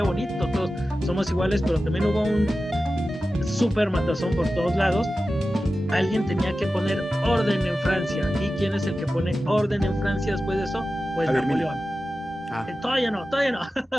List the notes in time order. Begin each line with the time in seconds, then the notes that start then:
0.02 C2 D3 G3 C4 F4 A#4, kick, hi-hat pedal, ride
0.29 D3 G3 C4 F4 A#4, muted fingered electric bass stroke, hi-hat pedal, ride
0.42 C2, kick, ride
0.53 G2 E4, snare, hi-hat pedal, ride
0.77 C2, snare, hi-hat pedal, ride
0.90 D4, ride
1.01 D3 G3 C4 F4 G4, hi-hat pedal, ride
1.16 snare
1.26 E2 E4 F4 A4, hi-hat pedal, ride
1.38 A#1 D3 G3 C4 F4 A#4
1.51 C2, hi-hat pedal, ride
1.63 D#4, snare
1.76 D#2 C3 F3 A#3 D#4 G#4, kick, hi-hat pedal, ride
2.00 F4 C5, hi-hat pedal, ride
2.14 snare
2.23 C3 F3 A#3 D#4 G#4 A#4, muted fingered electric bass stroke, hi-hat pedal, ride
2.37 D#2
2.48 A#1 D#4 D#5, snare, hi-hat pedal, ride
2.72 D#2 F5, snare, hi-hat pedal, ride
2.85 C#4, ride
2.96 C3 F3 A#3 D#4 F4, hi-hat pedal, ride
3.09 D#5, muted fingered electric bass stroke
3.13 snare
3.21 G2 D#4, hi-hat pedal, ride
3.32 C#2 C3 F3 A#3 D#4 F4 C#5, kick, ride
3.47 G#2, hi-hat pedal, ride
3.59 C#4, snare
3.70 D#4 G4, kick, hi-hat pedal, ride
3.94 D#2 C3 F3 A#3 D#4 F4 G#4 C5, kick, hi-hat pedal, ride
4.18 C3 F3 A#3 D#4 G#4 A#4, muted fingered electric bass stroke, hi-hat pedal, ride
4.32 D#2, kick, ride
4.42 A#1 D#4 D#5, snare, hi-hat pedal, ride
4.66 D#2 F5, snare, hi-hat pedal, ride
4.80 C#4, ride
4.90 C3 F3 A#3 D#4 G#4, hi-hat pedal, ride
5.05 muted fingered electric bass stroke
5.17 G2 D#4, hi-hat pedal, ride
5.28 C#2 C3 F3 A#3 D#4 G4 C#5
5.39 G#2, hi-hat pedal, ride
5.54 D4, snare
5.62 G2 D3 G3 C4 F4 A4, kick, hi-hat pedal, ride
5.89 F4 A4, hi-hat pedal, ride
6.11 D3 G3 C4 F4 G4, muted fingered electric bass stroke, hi-hat pedal, ride
6.16 G4
6.26 G2
6.38 D2 E4 C5, snare, hi-hat pedal, ride
6.62 G2 D5, hi-hat pedal, ride
6.76 D4, snare, ride
6.85 D3 G3 C4 F4 A4, hi-hat pedal, ride
7.01 muted fingered electric bass stroke
7.11 C3 E4 B4, hi-hat pedal, ride
7.24 F2 D3 G3 C4 F4 A4, kick, ride
7.36 C3, hi-hat pedal, ride
7.49 D4, snare
7.60 F4 A4, kick, hi-hat pedal, ride
7.84 G2 D3 G3 C4 F4 G4, kick, hi-hat pedal, ride
8.09 D3 G3 C4 F4 A4, muted fingered electric bass stroke, hi-hat pedal, ride
8.23 G2, kick, ride
8.34 D2 E4, snare, hi-hat pedal, ride
8.58 G2, snare, hi-hat pedal, ride
8.71 D4, ride
8.81 D3 G3 C4 F4 A4, hi-hat pedal, ride
8.96 muted fingered electric bass stroke, snare
9.07 C3 E4 A4, hi-hat pedal, ride
9.18 F2 D3 G3 C4 F4 B4
9.30 C3, snare, hi-hat pedal
9.45 D4, high tom
9.56 F4 B4, hi-hat pedal, mid tom
9.70 floor tom
9.78 G1 E3 G3 A3 D4 G4 G5, kick, ride bell
9.83 B4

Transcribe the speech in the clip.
bonito, todos somos iguales, pero también hubo un súper matazón por todos lados. Alguien tenía que poner orden en Francia. ¿Y quién es el que pone orden en Francia después de eso? Pues Napoleón. Ah. Eh, todavía no, todavía no.